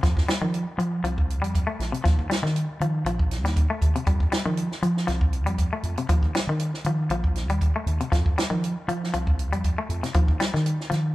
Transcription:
0.03 0.24 F2 medium
0.03 0.20 F3 medium
0.03 kick medium
0.03 snare soft
0.03 closed hi-hat medium
0.17 kick medium
0.17 snare soft
0.28 0.37 G3 medium
0.28 snare medium
0.28 closed hi-hat soft
0.41 0.58 D#3 medium
0.41 0.63 F3 medium
0.54 closed hi-hat medium
0.78 0.99 F3 medium
0.78 0.95 F3 medium
0.78 closed hi-hat soft
1.03 1.42 C2 medium
1.03 1.21 F3 medium
1.03 closed hi-hat medium
1.18 kick medium
1.30 closed hi-hat medium
1.42 1.63 F2 medium
1.42 1.59 G3 medium
1.42 closed hi-hat medium
1.55 kick medium
1.55 closed hi-hat medium
1.67 1.84 A3 medium
1.79 1.91 A#1 medium
1.79 snare soft
1.79 closed hi-hat medium
1.92 2.00 C3 medium
1.92 closed hi-hat soft
2.04 2.26 D#2 loud
2.04 2.21 F3 medium
2.04 kick medium
2.04 snare soft
2.04 closed hi-hat medium
2.19 kick medium
2.30 2.39 G3 medium
2.30 snare medium
2.30 closed hi-hat medium
2.42 2.64 D#3 medium
2.42 2.60 D#3 medium
2.42 snare soft
2.56 closed hi-hat medium
2.80 3.02 D#3 medium
2.80 2.98 F3 medium
2.80 closed hi-hat soft
3.05 3.44 A#1 medium
3.05 3.23 F3 medium
3.05 closed hi-hat medium
3.19 kick medium
3.31 snare soft
3.31 closed hi-hat medium
3.44 3.66 D#2 medium
3.44 3.61 G3 medium
3.44 snare soft
3.44 closed hi-hat soft
3.56 kick medium
3.56 closed hi-hat medium
3.70 3.87 A3 medium
3.82 3.93 D#2 medium
3.82 kick medium
3.82 closed hi-hat medium
3.96 4.03 C3 medium
3.96 closed hi-hat soft
4.07 4.28 F2 medium
4.07 4.24 G3 medium
4.07 kick medium
4.07 closed hi-hat medium
4.20 kick medium
4.32 4.41 G3 medium
4.32 snare medium
4.32 closed hi-hat soft
4.45 4.62 D#3 medium
4.45 4.67 F3 medium
4.57 closed hi-hat medium
4.72 snare soft
4.82 5.04 F3 medium
4.82 4.99 F3 medium
4.82 closed hi-hat soft
4.97 snare soft
5.07 5.47 C2 medium
5.07 5.24 F3 medium
5.07 snare soft
5.07 closed hi-hat medium
5.21 kick medium
5.33 closed hi-hat soft
5.46 5.68 F2 medium
5.46 5.63 G3 medium
5.46 closed hi-hat soft
5.58 kick medium
5.58 closed hi-hat medium
5.73 5.89 A3 medium
5.83 5.95 F2 medium
5.83 closed hi-hat medium
5.97 6.06 C3 medium
5.97 closed hi-hat medium
6.09 6.31 D#2 medium
6.09 6.26 F3 medium
6.09 kick medium
6.09 closed hi-hat medium
6.23 kick medium
6.35 6.44 G3 medium
6.35 snare medium
6.35 closed hi-hat medium
6.47 6.69 D#3 medium
6.47 6.66 D#3 medium
6.60 closed hi-hat medium
6.74 snare soft
6.84 7.06 D#3 medium
6.84 7.03 F3 medium
6.84 closed hi-hat soft
7.09 7.49 A#1 medium
7.09 7.28 F3 medium
7.09 closed hi-hat medium
7.24 kick medium
7.36 snare soft
7.36 closed hi-hat medium
7.49 7.71 D#2 medium
7.49 7.67 G3 medium
7.49 closed hi-hat soft
7.61 kick medium
7.61 closed hi-hat medium
7.76 7.92 A3 medium
7.86 7.98 D#2 medium
7.86 closed hi-hat soft
8.01 8.08 C3 medium
8.01 closed hi-hat soft
8.12 8.33 F2 loud
8.12 8.29 F3 medium
8.12 kick medium
8.12 snare soft
8.12 closed hi-hat medium
8.26 kick medium
8.38 8.47 G3 medium
8.38 snare medium
8.38 closed hi-hat soft
8.50 8.67 D#3 medium
8.50 8.72 F3 medium
8.64 closed hi-hat medium
8.88 9.09 F3 medium
8.88 9.05 F3 medium
8.88 closed hi-hat soft
9.04 snare soft
9.14 9.53 C2 medium
9.14 9.30 F3 medium
9.14 closed hi-hat medium
9.27 kick medium
9.39 closed hi-hat medium
9.53 9.74 F2 medium
9.53 9.69 G3 medium
9.53 closed hi-hat soft
9.64 kick medium
9.64 closed hi-hat medium
9.78 9.95 A3 medium
9.89 10.01 F2 medium
9.89 closed hi-hat medium
10.03 10.11 C3 medium
10.03 snare soft
10.03 closed hi-hat medium
10.14 10.36 D#2 medium
10.14 10.31 F3 medium
10.14 kick medium
10.14 closed hi-hat medium
10.28 kick medium
10.40 10.49 G3 medium
10.40 snare medium
10.40 closed hi-hat medium
10.54 10.70 D#3 medium
10.54 10.75 D#3 medium
10.54 snare soft
10.66 closed hi-hat medium
10.81 snare soft
10.90 11.12 D#3 medium
10.90 11.07 F3 medium
10.90 snare soft
10.90 closed hi-hat soft

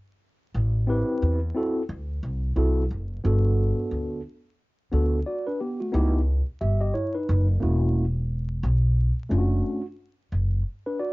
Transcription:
0.54 1.01 A1 loud
0.87 1.38 C4 medium
0.87 1.38 E4 medium
0.87 1.39 G4 medium
0.87 1.39 B4 medium
1.22 1.51 E2 medium
1.54 1.81 C4 medium
1.54 1.81 E4 medium
1.54 1.82 F#4 medium
1.54 1.82 A4 medium
1.89 2.18 D2 loud
2.23 2.52 C2 medium
2.56 2.85 C2 medium
2.56 2.82 C4 medium
2.56 2.82 E4 medium
2.56 2.83 F#4 medium
2.56 2.83 A4 medium
2.91 3.19 F#1 medium
3.24 3.71 G1 loud
3.24 4.20 B3 medium
3.24 4.20 D4 medium
3.24 4.21 F#4 medium
3.24 4.21 A4 medium
3.91 4.20 D2 medium
4.92 5.21 D2 medium
4.92 5.18 B3 medium
4.92 5.18 D4 medium
4.92 5.19 F#4 medium
4.92 5.19 A4 medium
5.26 5.46 F#4 medium
5.26 5.46 D5 medium
5.47 5.60 D4 medium
5.47 5.59 B4 medium
5.61 5.80 B3 medium
5.61 5.80 G4 medium
5.80 6.13 A3 medium
5.80 6.13 F#4 medium
5.92 6.40 C#2 loud
5.92 6.19 B3 medium
5.92 6.19 D#4 medium
5.92 6.20 E4 medium
5.92 6.20 G4 medium
6.61 6.90 G1 medium
6.61 6.80 G4 medium
6.61 6.81 E5 medium
6.81 6.94 G4 medium
6.81 6.94 D#5 medium
6.94 7.14 E4 medium
6.94 7.14 C#5 medium
7.14 7.47 D#4 medium
7.14 7.47 B4 medium
7.29 7.58 F#1 loud
7.60 8.60 E1 medium
7.60 8.03 A#3 medium
7.60 8.04 C#4 medium
7.60 8.04 E4 medium
7.60 8.05 F#4 medium
8.63 9.10 B1 loud
9.29 9.60 F#1 loud
9.29 9.80 A3 medium
9.29 9.81 C#4 medium
9.29 9.81 D4 medium
9.29 9.39 F4 medium
9.38 9.85 F#4 medium
10.32 10.61 F#1 medium
10.86 10.99 D4 medium
10.86 10.99 B4 medium
11.00 11.12 F#4 medium
11.00 11.12 D5 medium

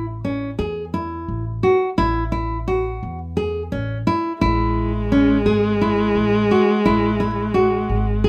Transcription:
0.00 0.55 A1 medium
0.25 0.50 C#4 medium
0.59 1.25 E2 medium
0.59 0.84 G#4 medium
0.94 1.44 E4 medium
1.28 1.61 A1 medium
1.63 1.88 F#4 medium
1.98 2.98 A1 medium
1.98 2.23 E4 medium
2.32 2.57 E4 medium
2.68 3.18 F#4 medium
3.03 3.68 E2 medium
3.37 3.62 G#4 medium
3.72 4.05 A1 medium
3.72 3.97 C#4 medium
4.07 4.32 E4 medium
4.41 5.42 A1 medium
4.41 8.29 G#3 medium
4.41 4.92 E4 medium
5.12 5.37 C#4 medium
5.46 6.11 G#1 medium
5.46 5.71 G#4 medium
5.81 6.31 E4 medium
6.15 6.48 A1 medium
6.51 6.76 F#4 medium
6.85 7.85 A1 medium
6.85 7.10 E4 medium
7.20 7.45 E4 medium
7.54 8.04 F#4 medium
7.89 8.29 G#1 medium
8.24 8.29 G#4 medium

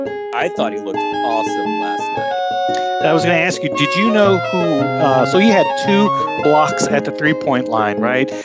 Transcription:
0.05 0.54 F2 medium
0.05 0.40 G#4 medium
0.41 0.93 G#4 medium
0.57 1.07 A3 medium
0.57 1.98 D#4 medium
0.94 1.45 G#4 medium
0.94 1.12 A5 loud
1.12 1.60 F2 medium
1.12 1.29 G#5 loud
1.30 1.46 A5 loud
1.46 2.15 G#4 medium
1.46 1.64 G#5 medium
1.65 2.13 A3 medium
1.65 1.84 A5 medium
1.83 1.99 G#5 loud
1.99 2.15 D#4 medium
1.99 2.18 A5 medium
2.16 2.66 D#3 medium
2.16 2.50 C#5 medium
2.16 2.34 G#5 medium
2.33 3.35 F#5 loud
2.51 3.00 C#5 medium
2.68 3.18 D#4 medium
2.68 4.05 F#4 medium
3.01 3.53 C#5 medium
3.20 3.70 A#2 medium
3.54 4.24 C#5 medium
3.72 4.22 D#4 medium
3.72 4.11 C#5 loud
4.06 4.23 F#4 medium
4.10 4.29 D#5 medium
4.24 4.75 A#2 medium
4.24 5.29 C5 medium
4.24 4.47 F5 loud
4.46 4.66 E5 loud
4.60 5.30 G#4 medium
4.60 4.84 D#5 medium
4.78 5.11 C3 medium
4.78 5.03 F5 loud
5.01 5.21 G#5 loud
5.12 5.31 C#3 medium
5.20 5.37 F5 medium
5.33 5.81 D#3 medium
5.33 5.64 C#5 medium
5.33 5.55 G#5 loud
5.53 5.73 A#5 medium
5.65 6.35 C#5 medium
5.71 5.90 G#5 medium
5.84 6.18 C#3 medium
5.89 6.09 A#5 medium
6.07 6.22 C#6 loud
6.20 6.38 D#3 medium
6.27 6.41 A5 medium
6.38 6.86 F2 medium
6.38 7.25 C5 medium
6.43 6.91 F5 loud
6.72 7.77 G#4 medium
6.90 7.39 A3 medium
6.90 8.30 D#4 medium
7.27 8.41 C5 medium
7.44 7.92 F2 medium
7.79 8.41 G#4 medium
7.97 8.41 A3 medium
8.32 8.41 D#4 medium

